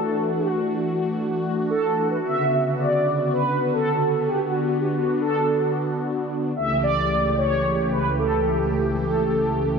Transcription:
0.00 2.19 E3 medium
0.00 2.19 A3 medium
0.00 2.19 D4 medium
0.00 6.52 F#4 medium
0.00 0.31 A4 loud
0.35 1.12 F#4 medium
1.70 2.07 A4 loud
2.10 2.16 B4 loud
2.24 4.38 C#3 medium
2.24 6.52 D3 medium
2.24 6.52 B3 medium
2.24 2.74 E5 loud
2.78 3.33 D5 loud
3.32 3.74 B4 loud
3.73 4.28 A4 loud
4.27 4.39 G4 medium
4.39 6.54 D4 medium
4.39 4.78 F#4 medium
4.80 4.86 G4 medium
4.94 5.19 F#4 medium
5.21 5.71 A4 medium
6.56 9.78 C#2 medium
6.56 9.78 C#3 medium
6.56 9.78 E3 medium
6.56 9.78 A3 medium
6.56 9.78 G4 medium
6.56 6.84 E5 loud
6.83 7.33 D5 loud
7.37 7.87 C#5 loud
7.91 8.16 B4 loud
8.18 8.74 A4 loud
8.72 8.85 G4 medium
8.99 9.78 A4 medium

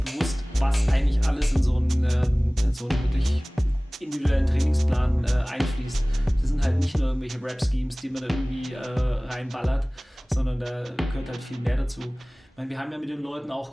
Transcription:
0.06 open hi-hat medium
0.06 cabasa soft
0.21 kick loud
0.21 snare medium
0.21 open hi-hat soft
0.21 cabasa soft
0.54 1.31 A1 medium
0.54 cabasa medium
0.74 open hi-hat medium
0.74 cabasa soft
0.88 kick loud
0.88 open hi-hat soft
0.88 cabasa soft
1.23 cabasa medium
1.41 1.51 D1 loud
1.41 open hi-hat medium
1.41 cabasa soft
1.56 2.49 D2 medium
1.56 kick loud
1.56 cabasa soft
1.90 cabasa medium
2.10 cabasa soft
2.23 kick loud
2.23 cabasa soft
2.57 2.70 A1 medium
2.57 cabasa medium
2.77 cabasa soft
2.90 3.26 A1 loud
2.90 kick loud
2.90 snare medium
2.90 cabasa soft
3.24 3.37 D2 medium
3.24 cabasa medium
3.45 cabasa soft
3.58 kick loud
3.58 cabasa soft
3.93 cabasa medium
4.12 cabasa soft
4.25 5.19 D2 loud
4.25 kick loud
4.25 cabasa soft
4.60 cabasa medium
4.79 cabasa soft
4.93 kick loud
4.93 cabasa soft
5.27 5.40 A1 medium
5.27 cabasa medium
5.47 cabasa soft
5.60 kick loud
5.60 snare medium
5.60 cabasa soft
5.94 6.63 D1 medium
5.94 cabasa medium
6.14 cabasa soft
6.27 kick loud
6.27 cabasa soft
6.62 6.86 F2 loud
6.62 cabasa medium
6.82 cabasa soft
6.95 kick loud
6.95 cabasa soft
7.30 cabasa medium
7.49 cabasa soft
7.62 kick loud
7.62 cabasa soft
7.97 cabasa medium
8.16 cabasa soft
8.30 kick loud
8.30 snare medium
8.30 cabasa soft
8.64 cabasa medium
8.83 cabasa soft
8.97 kick loud
8.97 cabasa soft
9.31 cabasa medium
9.50 cabasa soft
9.64 kick loud
9.64 cabasa soft
9.98 cabasa medium
10.17 cabasa soft
10.32 kick loud
10.32 cabasa soft
10.66 cabasa medium
10.85 cabasa soft
10.99 kick loud
10.99 snare medium
10.99 cabasa soft
11.33 cabasa medium
11.53 cabasa soft
11.67 kick loud
11.67 cabasa soft
12.01 cabasa medium
12.20 cabasa soft

